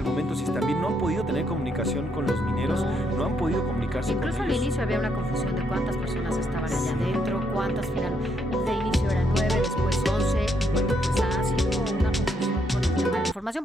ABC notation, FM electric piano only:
X:1
M:4/4
L:1/16
Q:1/4=108
K:Amix
V:1 name="FM electric piano"
[G,CFB]3 [G,CFc]3 [G,CFB]3 [G,CFB] z3 [G,CFB] z2 | [G,CFB]3 [G,CFc]3 [G,CFB]3 [G,CFB] z3 [G,CFB] z2 | [A,CFB]3 [A,CFc]3 [A,CFB]3 [A,CFB] z3 [A,CFB] z2 | [A,CFB]3 [A,CFc]3 [A,CFB]3 [A,CFB] z3 [A,CFB] z2 |
[G,CFB]3 [G,CFc]3 [G,CFB]3 [G,CFB] z3 [G,CFB] z2 | [G,CFB]3 [G,CFc]3 [G,CFB]3 [G,CFB] z3 [G,CFB] z2 |]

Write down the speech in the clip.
el momento si bien, no han podido tener comunicación con los mineros, no, No. han podido comunicarse Incluso con al ellos. inicio había una confusión de cuántas personas estaban allá Sí. adentro, cuántas final de inicio eran nueve, después once, y bueno, pues ha sido una confusión con el tema de la información,